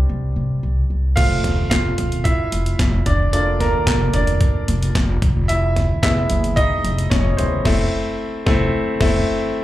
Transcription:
Already playing: G3 C4 D4 D5
0.09 C2
0.36 C3
0.63 C2
0.90 C2
1.16 F1 A3 C4 F4 F5, kick, closed hi-hat, crash
1.44 snare, closed hi-hat, floor tom
1.70 F1 F4 F5, kick, snare, clap, closed hi-hat
1.98 E1, closed hi-hat, floor tom
2.12 closed hi-hat
2.24 E4 E5, kick, closed hi-hat
2.52 F1, closed hi-hat
2.66 closed hi-hat
2.79 F1, kick, snare, clap, closed hi-hat
3.06 F1 D4 D5, kick, closed hi-hat, floor tom
3.33 A#3 D4 F4 A4 D5, closed hi-hat
3.60 A#3 A#4, snare, closed hi-hat, floor tom
3.87 F1, kick, snare, clap, closed hi-hat
4.14 F1 D4 D5, closed hi-hat, floor tom
4.27 closed hi-hat
4.41 kick, closed hi-hat
4.68 F1, closed hi-hat
4.83 closed hi-hat
4.95 F1, kick, snare, clap, closed hi-hat
5.22 F1, kick, closed hi-hat, floor tom
5.48 E4 E5, closed hi-hat
5.76 snare, closed hi-hat, floor tom
6.03 F1 G#3 B3 E4 E5, kick, snare, clap, closed hi-hat
6.30 F#1, closed hi-hat, floor tom
6.44 closed hi-hat
6.56 D#4 D#5, kick, closed hi-hat
6.84 F1, closed hi-hat
6.98 closed hi-hat
7.10 F1 C#4 C#5, kick, snare, clap, closed hi-hat
7.37 F1 G#3 B3 C4 E4 C5, closed hi-hat, floor tom
7.65 F1 A3 C4 E4, kick, snare, crash
8.46 F1 A3 C4 E4, kick, snare
9.00 F1 A3 C4 E4, kick, snare, crash

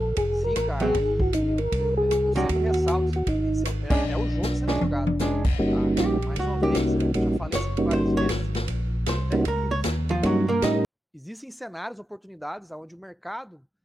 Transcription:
Already playing: A#1 A4
0.17 F1 G#4, kick, ride
0.44 A#4
0.56 A1 A#4, cross-stick, hi-hat pedal, ride
0.80 F#3 B3 C4 G#4, ride
0.94 G#1, kick, ride
1.20 F#4, kick
1.33 D#4, hi-hat pedal, ride
1.58 A#4, ride
1.72 C2, kick, ride
1.97 G#4
2.11 cross-stick, hi-hat pedal, ride
2.35 D#3 G3 C#4 F#4, ride
2.49 D#2, kick, ride
2.74 ride
2.88 hi-hat pedal, ride
3.13 F#4, ride
3.27 G#1 D#4, kick, ride
3.65 cross-stick, hi-hat pedal, ride
3.90 G#1 G#3 C#4 D4, kick, crash
4.04 A#1
4.42 B1, snare, hi-hat pedal
4.68 G#3 C#4 D4, snare
4.81 F1, high tom
5.07 high tom
5.19 G#3 C#4 D4, snare, hi-hat pedal
5.45 kick, crash
5.58 G1 G3 A#3 C#4 D#4 F#4, kick
5.97 A#1 G4, kick, snare, hi-hat pedal, ride
6.22 ride
6.36 C#2 F#4, kick, ride
6.62 G3 A#3 C#4 D#4 F#4 G4
6.75 C2, kick, snare, hi-hat pedal, ride
7.00 ride
7.14 A#1 G3 A#3 C#4 D#4 F#4, kick, ride
7.39 A#1
7.52 F#1 C#5, kick, snare, hi-hat pedal, ride
7.77 G3 A#3 C#4 D#4 F#4, ride
7.91 G1 C5, kick, ride
8.17 C#5
8.29 G#1, kick, snare, hi-hat pedal, ride
8.55 snare, ride
8.68 A#1, kick, ride
9.06 C2 C5, kick, snare, hi-hat pedal, ride
9.32 G3 A#3 C#4 D#4 F#4, ride
9.45 C#2 A#4, kick, ride
9.71 C#5
9.84 D#2, kick, snare, hi-hat pedal, ride
10.09 F3 F4, ride
10.23 G2 F#3 G3 A#3 C#4 D#4 F#4, kick, ride
10.48 A#3 A#4
10.62 A2 G3 C#4 D#4 G4 A#4 D#5, kick, snare, hi-hat pedal, ride

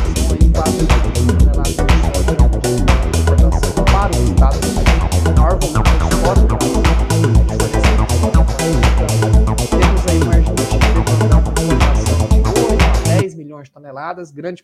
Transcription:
0.05 E2, closed hi-hat
0.16 B1 E2, closed hi-hat, open hi-hat
0.30 E2, closed hi-hat
0.41 E1 E3, kick, closed hi-hat
0.55 E2, snare, closed hi-hat
0.66 F#2 G3 B3 D4 F#4, open hi-hat
0.79 E1 E3, snare, closed hi-hat
0.90 B2, kick, snare, clap, closed hi-hat
1.04 A2, closed hi-hat
1.15 E2 B2, closed hi-hat, open hi-hat
1.28 E2, cross-stick, closed hi-hat
1.39 E2, kick, closed hi-hat
1.54 E1 E2, closed hi-hat
1.65 E2, closed hi-hat, open hi-hat
1.79 E1 E2 G3 B3 D4 F#4, closed hi-hat
1.89 E3, kick, clap, closed hi-hat
2.03 E2, closed hi-hat
2.14 B1 F#2, open hi-hat
2.28 E3, cross-stick, closed hi-hat
2.39 E1 B2, kick, closed hi-hat
2.53 A2, closed hi-hat
2.64 B2 G3 B3 D4 F#4, closed hi-hat, open hi-hat
2.78 E1 E2, closed hi-hat
2.89 E2, kick, snare, clap, closed hi-hat
3.02 E2, closed hi-hat
3.13 E2, cross-stick, closed hi-hat, open hi-hat
3.27 E2, cross-stick, closed hi-hat
3.38 E3, kick, closed hi-hat
3.52 E1 E2, closed hi-hat
3.63 F#2, cross-stick, snare, closed hi-hat, open hi-hat
3.77 E1 E3 G3 B3 D4 F#4, closed hi-hat
3.88 B2, kick, snare, clap, closed hi-hat
4.02 A2, closed hi-hat
4.13 B1 B2, closed hi-hat, open hi-hat
4.26 E2, closed hi-hat
4.37 E1 E2, kick, closed hi-hat
4.51 E2, snare, closed hi-hat
4.62 E2 G3 B3 D4 F#4, open hi-hat
4.76 E1 E2, snare, closed hi-hat
4.87 E3, kick, snare, clap, closed hi-hat
5.01 E2, closed hi-hat
5.12 E2 F#2, closed hi-hat, open hi-hat
5.26 E3, cross-stick, closed hi-hat
5.37 B2, kick, closed hi-hat
5.50 E1 A2, closed hi-hat
5.61 D3, closed hi-hat, open hi-hat
5.75 E1 A2, closed hi-hat
5.86 E2, kick, snare, clap, closed hi-hat
6.00 E2, closed hi-hat
6.11 E1 E3 G3 B3 D4 F#4, snare, closed hi-hat, open hi-hat
6.24 B2, cross-stick, snare, closed hi-hat
6.36 A1 A3, kick, closed hi-hat
6.50 A2, closed hi-hat
6.61 B2 C4 E4 G4 B4, closed hi-hat, open hi-hat, ride
6.74 A1 A3, closed hi-hat
6.85 E3, kick, snare, clap, closed hi-hat
6.99 A2, closed hi-hat
7.10 A2 E3, cross-stick, closed hi-hat, open hi-hat, ride
7.24 A2, cross-stick, closed hi-hat
7.35 A2, kick, closed hi-hat
7.49 A1 A2, closed hi-hat
7.59 A2, cross-stick, snare, closed hi-hat, open hi-hat, ride
7.74 A1 A2 C4 E4 G4 B4, closed hi-hat
7.84 A3, kick, snare, clap, closed hi-hat
7.98 A2, closed hi-hat
8.09 E2 B2, closed hi-hat, open hi-hat, ride
8.23 A3, closed hi-hat
8.34 A1 E3, kick, closed hi-hat
8.48 A2, snare, closed hi-hat
8.59 E3 C4 E4 G4 B4, open hi-hat, ride
8.73 A1 A2, snare, closed hi-hat
8.83 A2, kick, snare, clap, closed hi-hat
8.98 A2, closed hi-hat
9.09 A2, closed hi-hat, open hi-hat, ride
9.22 A2, cross-stick, closed hi-hat
9.33 A3, kick, closed hi-hat
9.47 A1 A2, closed hi-hat
9.58 B2, closed hi-hat, open hi-hat, ride
9.72 A1 A3 C4 E4 G4 B4, closed hi-hat
9.83 E3, kick, clap, closed hi-hat
9.97 A2, closed hi-hat
10.08 E2 E3, open hi-hat, ride
10.22 A2, cross-stick, closed hi-hat
10.33 A1 A2, kick, closed hi-hat
10.46 A2, closed hi-hat
10.57 A2 C4 E4 G4 B4, closed hi-hat, open hi-hat, ride
10.71 A1 A2, closed hi-hat
10.81 A3, kick, snare, clap, closed hi-hat
10.96 A2, closed hi-hat
11.07 A2 B2, cross-stick, closed hi-hat, open hi-hat, ride
11.21 A3, cross-stick, closed hi-hat
11.32 E3, kick, closed hi-hat
11.45 A1 A2, closed hi-hat
11.56 E3, cross-stick, closed hi-hat, open hi-hat, ride
11.70 A1 A2 C4 E4 G4 B4, closed hi-hat
11.81 A2, kick, snare, clap, closed hi-hat
11.95 A2, closed hi-hat
12.06 E2 A2, closed hi-hat, open hi-hat, ride
12.20 A2, closed hi-hat
12.31 A1 A3, kick, closed hi-hat
12.45 A2, snare, closed hi-hat
12.56 B2 C4 E4 G4 B4, snare, closed hi-hat, open hi-hat, ride
12.69 A1 A3, closed hi-hat
12.80 E3, kick, clap, closed hi-hat
12.94 A2, snare, closed hi-hat
13.05 A2 E3, open hi-hat, ride
13.19 A2, cross-stick, closed hi-hat

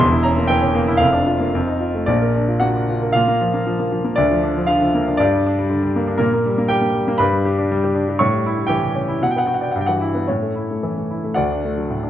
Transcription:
Already playing: E1 C6
0.00 E2
0.12 E4
0.23 C#4 A#5
0.37 A#3
0.47 E3 G5
0.62 C#4
0.75 A#3
0.87 E4
0.97 F1 F2 F5
1.13 D4
1.26 F4
1.40 A#3
1.55 F2
1.67 D#4
1.80 F4
1.95 A3
2.06 A#1 A#2 D5
2.21 A#4
2.35 D4
2.48 F4
2.60 A#3 F#4 F#5
2.76 D4
2.89 F4
3.02 A#4
3.12 A#2 F4 F5
3.28 A#3
3.41 F3
3.54 A#3
3.67 F3
3.79 A#3
3.92 F3
4.04 A#3
4.16 D2 D4 D5
4.31 F3
4.44 D4
4.57 F3
4.67 D3 F4 F5
4.82 F3
4.95 A#3
5.08 D4
5.17 G2 D4 D5
5.35 G3
5.46 D4
5.59 G3
5.70 D3
5.83 G3
5.96 A#3
6.08 D4
6.18 A#2 A#3 A#4
6.34 A#3
6.46 G3
6.58 A#3
6.68 G3 G4 G5
6.81 A#3
6.94 G3
7.08 A#3
7.18 G2 B4 B5
7.32 G3
7.45 G4
7.58 D4
7.71 G3
7.84 G4
7.95 D4
8.09 G4
8.19 A2 C#5 C#6
8.32 G3
8.46 E4
8.58 G3
8.67 E3 G4 G5
8.83 G3
8.95 C#4
9.08 E4
9.22 B2 F#5
9.31 G5
9.36 B3 F#5
9.46 F#4 G5
9.54 F#5
9.61 D5 G5
9.71 F#5
9.76 G2
9.81 G5
9.86 E3 F#4 F#5
10.01 E4
10.14 B3
10.28 A2 C#4 C#5
10.42 A3
10.56 E4
10.71 A3
10.83 E3
10.97 A3
11.11 E4
11.24 A3
11.34 D2 F#4 D5 F#5
11.52 D4
11.65 A3
11.78 F#3
11.90 A2
12.03 D4

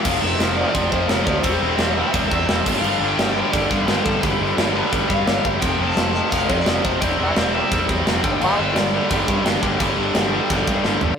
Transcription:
0.03 F1 F2 C3 F3 F5, kick, crash
0.20 F1 F2 C3 F3 E5
0.39 F1 F2 C3 F3, snare, crash
0.55 F2 C3 F3 D5
0.74 F1 F2 C3 F3, kick, crash
0.90 F2 C3 F3 C5, kick
1.09 F1 F2 C3 F3, snare, crash
1.24 D2 F2 C3 F3 D5, kick
1.39 C5
1.43 E1 C3 G3 C4, kick, crash
1.61 E1 C3 G3 C4
1.75 E1 C3 G3 E5, snare, crash
1.79 C4
1.95 C3 G3 C4
2.12 E1 C3 G3 C4, kick, crash
2.28 C3 G3 E5, kick
2.32 E2 C4
2.48 E1 C3 G3 C4, snare, crash
2.65 G1 G2 D3 G3, kick, crash
2.80 G1 G2 D3 F5
2.84 G3, crash
3.00 G1 G2 D3 G3
3.08 G5
3.17 G1 G2 D3 G3, snare, crash
3.33 G2 D3 G3 G5
3.51 G1 G2 D3 G3 D5, kick, crash
3.69 G2 D3 G3, kick
3.79 B4
3.86 G1 G2 D3 G3, snare, crash
4.03 G1 G2 D3 G3 A4, kick
4.20 G2 D3 B4, kick, crash
4.24 G1 G3
4.40 G1 G2 D3 G3
4.56 G1 G2 D3 G3, snare, crash
4.73 G2 D3 G3 B4
4.92 G1 G2 D3 G3, kick, crash
5.08 G2 D3 G3 F5, kick
5.27 G1 G2 D3 G3, snare, crash
5.43 G1 G2 D3 G3, kick
5.48 E5
5.60 F1 F2 C3 F3 G5, kick, crash
5.79 F1 F2 C3 F3
5.86 A5
5.96 F1 F2 C3 F3, snare, crash
6.12 F2 C3 A5
6.17 F3
6.31 F1 F2 C3 F3 F5, kick, crash
6.50 F2 C3 F3, kick
6.58 D5
6.66 F1 F2 C3 F3, snare, crash
6.83 F1 F2 C3 F3 C5, kick
7.00 E1 C3 G3 C4 D5, kick, crash
7.18 E1 C3 G3 C4
7.36 E1 C3 G3 C4, snare, crash
7.53 C3 G3 C4 E5
7.70 E1 C3 G3 C4, kick, crash
7.88 E2 C3 G3 C4, kick
8.05 F1 C3 G3 C4, snare, crash
8.23 G1 G2 D3 G3 G5, kick
8.32 G5
8.40 G1 G2 D3 G3 F5, crash
8.57 G1 G2 D3 G3 E5
8.74 G1 G2 D3 G3 D5, snare, crash
8.94 G2 D3 G3
9.08 G1 G2 D3 G3 G4, kick, crash
9.28 G2 D3 G3, kick
9.44 G1 G2 D3 G3, snare, crash
9.62 G1 G2 D3 G3, kick
9.80 G1 G2 D3 G3, kick, crash
9.97 G1 G2 D3 G3
10.14 G1 G2 D3 G3, snare, crash
10.32 G2 D3 G3
10.50 G1 G2 D3 G3, kick, crash
10.67 G2 D3 G3, kick
10.84 G1 G2 D3 G3, snare
11.01 G1 G2 D3 G3, floor tom

